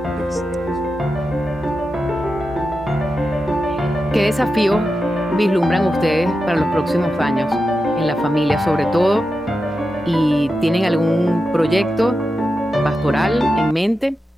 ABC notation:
X:1
M:3/4
L:1/8
Q:1/4=188
K:Dm
V:1 name="Grand piano"
[cf] c B c a c | f d c d a d | e A G e a e | f d c d a d |
f d c d a d | f d c d b d | g d c d b d | a d c d a d |
g d c d b d | g d c d b d | ^e d ^c d =b d | e ^c B c a c |
e ^c B c a c | d3 f a f |]
V:2 name="Grand piano"
F,,2 C2 [F,C]2 | D,,2 D2 [F,D]2 | ^C,,2 z2 E,2 | D,,2 D2 [F,D]2 |
D,,2 D2 [F,D]2 | B,,,2 D2 [F,D]2 | E,,2 D2 [G,D]2 | F,,2 D2 [A,D]2 |
B,,2 D2 [B,D]2 | G,,2 D2 [B,D]2 | ^G,,2 D2 [=B,D]2 | A,,2 ^C2 [A,C]2 |
A,,2 ^C2 [A,C]2 | D,,2 [A,DF]2 [A,DF]2 |]